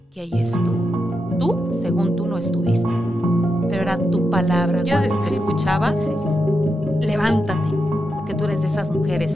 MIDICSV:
0, 0, Header, 1, 2, 480
1, 0, Start_track
1, 0, Key_signature, -5, "minor"
1, 0, Tempo, 780234
1, 201, Time_signature, 3, 2, 24, 8
1, 1634, Tempo, 752823
1, 3554, Tempo, 785340
1, 4034, Tempo, 825309
1, 5712, End_track
2, 0, Start_track
2, 0, Title_t, "Felt piano"
2, 0, Program_c, 0, 0
2, 0, Control_c, 0, 64, 127
2, 0, Note_on_c, 0, 49, 32
2, 0, Note_on_c, 0, 58, 31
2, 182, Note_off_c, 0, 49, 0
2, 184, Note_off_c, 0, 58, 0
2, 198, Note_on_c, 0, 46, 41
2, 198, Note_on_c, 0, 77, 37
2, 213, Control_c, 0, 64, 0
2, 308, Control_c, 0, 64, 127
2, 328, Note_on_c, 0, 85, 37
2, 332, Note_on_c, 0, 53, 34
2, 392, Note_off_c, 0, 77, 0
2, 447, Note_on_c, 0, 61, 28
2, 453, Note_on_c, 0, 65, 32
2, 517, Note_off_c, 0, 85, 0
2, 518, Note_off_c, 0, 53, 0
2, 552, Note_off_c, 0, 61, 0
2, 576, Note_on_c, 0, 85, 36
2, 579, Note_on_c, 0, 58, 33
2, 639, Note_off_c, 0, 65, 0
2, 689, Note_on_c, 0, 77, 35
2, 759, Note_off_c, 0, 85, 0
2, 803, Note_on_c, 0, 53, 36
2, 807, Note_on_c, 0, 73, 36
2, 875, Note_off_c, 0, 77, 0
2, 916, Note_on_c, 0, 72, 31
2, 919, Note_on_c, 0, 61, 34
2, 951, Note_off_c, 0, 58, 0
2, 991, Note_off_c, 0, 53, 0
2, 993, Note_off_c, 0, 73, 0
2, 1026, Note_off_c, 0, 61, 0
2, 1036, Note_off_c, 0, 72, 0
2, 1042, Note_on_c, 0, 58, 32
2, 1042, Note_on_c, 0, 73, 35
2, 1156, Note_on_c, 0, 65, 37
2, 1157, Note_on_c, 0, 53, 33
2, 1231, Note_off_c, 0, 58, 0
2, 1232, Note_off_c, 0, 73, 0
2, 1267, Note_on_c, 0, 58, 34
2, 1267, Note_on_c, 0, 73, 34
2, 1348, Note_off_c, 0, 65, 0
2, 1349, Note_off_c, 0, 53, 0
2, 1381, Note_on_c, 0, 72, 35
2, 1384, Note_on_c, 0, 61, 33
2, 1464, Note_off_c, 0, 58, 0
2, 1464, Note_off_c, 0, 73, 0
2, 1498, Note_off_c, 0, 61, 0
2, 1503, Note_on_c, 0, 73, 38
2, 1504, Note_on_c, 0, 53, 32
2, 1509, Note_off_c, 0, 72, 0
2, 1610, Note_off_c, 0, 46, 0
2, 1638, Note_on_c, 0, 46, 51
2, 1639, Note_on_c, 0, 77, 44
2, 1647, Control_c, 0, 64, 0
2, 1701, Note_off_c, 0, 73, 0
2, 1702, Note_off_c, 0, 53, 0
2, 1756, Note_on_c, 0, 85, 41
2, 1758, Note_on_c, 0, 58, 40
2, 1760, Control_c, 0, 64, 127
2, 1831, Note_off_c, 0, 77, 0
2, 1879, Note_on_c, 0, 65, 37
2, 1883, Note_on_c, 0, 61, 32
2, 1949, Note_off_c, 0, 85, 0
2, 1950, Note_off_c, 0, 58, 0
2, 1988, Note_off_c, 0, 61, 0
2, 2001, Note_on_c, 0, 53, 36
2, 2004, Note_on_c, 0, 85, 41
2, 2070, Note_off_c, 0, 65, 0
2, 2129, Note_on_c, 0, 77, 43
2, 2192, Note_off_c, 0, 85, 0
2, 2250, Note_on_c, 0, 58, 41
2, 2251, Note_on_c, 0, 73, 46
2, 2315, Note_off_c, 0, 77, 0
2, 2370, Note_on_c, 0, 61, 38
2, 2373, Note_on_c, 0, 72, 40
2, 2383, Note_off_c, 0, 53, 0
2, 2435, Note_off_c, 0, 58, 0
2, 2436, Note_off_c, 0, 73, 0
2, 2472, Note_off_c, 0, 61, 0
2, 2484, Note_off_c, 0, 72, 0
2, 2488, Note_on_c, 0, 73, 42
2, 2490, Note_on_c, 0, 53, 42
2, 2596, Note_on_c, 0, 58, 42
2, 2598, Note_on_c, 0, 65, 46
2, 2673, Note_off_c, 0, 73, 0
2, 2674, Note_off_c, 0, 53, 0
2, 2715, Note_on_c, 0, 53, 42
2, 2717, Note_on_c, 0, 73, 44
2, 2786, Note_off_c, 0, 58, 0
2, 2787, Note_off_c, 0, 65, 0
2, 2826, Note_on_c, 0, 61, 39
2, 2830, Note_on_c, 0, 72, 41
2, 2905, Note_off_c, 0, 53, 0
2, 2906, Note_off_c, 0, 73, 0
2, 2936, Note_off_c, 0, 61, 0
2, 2950, Note_off_c, 0, 72, 0
2, 2951, Note_on_c, 0, 58, 42
2, 2953, Note_on_c, 0, 73, 45
2, 3047, Note_off_c, 0, 46, 0
2, 3071, Note_off_c, 0, 58, 0
2, 3072, Note_off_c, 0, 73, 0
2, 3072, Note_on_c, 0, 80, 58
2, 3075, Note_on_c, 0, 44, 61
2, 3083, Control_c, 0, 64, 0
2, 3174, Control_c, 0, 64, 127
2, 3194, Note_on_c, 0, 56, 47
2, 3195, Note_on_c, 0, 85, 54
2, 3264, Note_off_c, 0, 80, 0
2, 3319, Note_on_c, 0, 63, 40
2, 3322, Note_on_c, 0, 68, 45
2, 3386, Note_off_c, 0, 56, 0
2, 3386, Note_off_c, 0, 85, 0
2, 3425, Note_off_c, 0, 63, 0
2, 3431, Note_on_c, 0, 85, 50
2, 3436, Note_on_c, 0, 51, 45
2, 3512, Note_off_c, 0, 68, 0
2, 3557, Note_on_c, 0, 80, 56
2, 3625, Note_off_c, 0, 85, 0
2, 3670, Note_on_c, 0, 56, 47
2, 3673, Note_on_c, 0, 75, 54
2, 3746, Note_off_c, 0, 80, 0
2, 3795, Note_on_c, 0, 73, 43
2, 3797, Note_on_c, 0, 63, 46
2, 3819, Note_off_c, 0, 51, 0
2, 3863, Note_off_c, 0, 56, 0
2, 3865, Note_off_c, 0, 75, 0
2, 3903, Note_off_c, 0, 63, 0
2, 3909, Note_on_c, 0, 51, 44
2, 3915, Note_off_c, 0, 73, 0
2, 3915, Note_on_c, 0, 75, 48
2, 4044, Note_on_c, 0, 68, 48
2, 4046, Note_on_c, 0, 56, 43
2, 4103, Note_off_c, 0, 51, 0
2, 4106, Note_off_c, 0, 75, 0
2, 4154, Note_on_c, 0, 51, 42
2, 4154, Note_on_c, 0, 75, 44
2, 4227, Note_off_c, 0, 68, 0
2, 4228, Note_off_c, 0, 56, 0
2, 4272, Note_on_c, 0, 63, 42
2, 4275, Note_on_c, 0, 73, 37
2, 4343, Note_off_c, 0, 51, 0
2, 4343, Note_off_c, 0, 75, 0
2, 4379, Note_off_c, 0, 63, 0
2, 4392, Note_off_c, 0, 73, 0
2, 4395, Note_on_c, 0, 56, 40
2, 4401, Note_on_c, 0, 75, 39
2, 4489, Note_off_c, 0, 44, 0
2, 4517, Note_on_c, 0, 44, 52
2, 4521, Note_on_c, 0, 80, 46
2, 4523, Control_c, 0, 64, 0
2, 4586, Note_off_c, 0, 56, 0
2, 4589, Note_off_c, 0, 75, 0
2, 4637, Control_c, 0, 64, 127
2, 4641, Note_on_c, 0, 51, 38
2, 4642, Note_on_c, 0, 85, 42
2, 4710, Note_off_c, 0, 80, 0
2, 4769, Note_on_c, 0, 63, 34
2, 4773, Note_on_c, 0, 68, 35
2, 4830, Note_off_c, 0, 51, 0
2, 4831, Note_off_c, 0, 85, 0
2, 4870, Note_off_c, 0, 63, 0
2, 4886, Note_on_c, 0, 85, 37
2, 4888, Note_on_c, 0, 56, 34
2, 4956, Note_off_c, 0, 68, 0
2, 5003, Note_on_c, 0, 80, 37
2, 5072, Note_off_c, 0, 85, 0
2, 5119, Note_on_c, 0, 75, 38
2, 5121, Note_on_c, 0, 51, 37
2, 5190, Note_off_c, 0, 80, 0
2, 5232, Note_on_c, 0, 63, 35
2, 5232, Note_on_c, 0, 73, 32
2, 5265, Note_off_c, 0, 56, 0
2, 5308, Note_off_c, 0, 75, 0
2, 5309, Note_off_c, 0, 51, 0
2, 5340, Note_off_c, 0, 63, 0
2, 5352, Note_off_c, 0, 73, 0
2, 5359, Note_on_c, 0, 75, 39
2, 5362, Note_on_c, 0, 56, 34
2, 5482, Note_on_c, 0, 51, 38
2, 5484, Note_on_c, 0, 68, 37
2, 5548, Note_off_c, 0, 75, 0
2, 5549, Note_off_c, 0, 56, 0
2, 5605, Note_on_c, 0, 75, 36
2, 5606, Note_on_c, 0, 56, 32
2, 5671, Note_off_c, 0, 51, 0
2, 5672, Note_off_c, 0, 68, 0
2, 5712, Note_off_c, 0, 44, 0
2, 5712, Note_off_c, 0, 56, 0
2, 5712, Note_off_c, 0, 75, 0
2, 5712, End_track
0, 0, End_of_file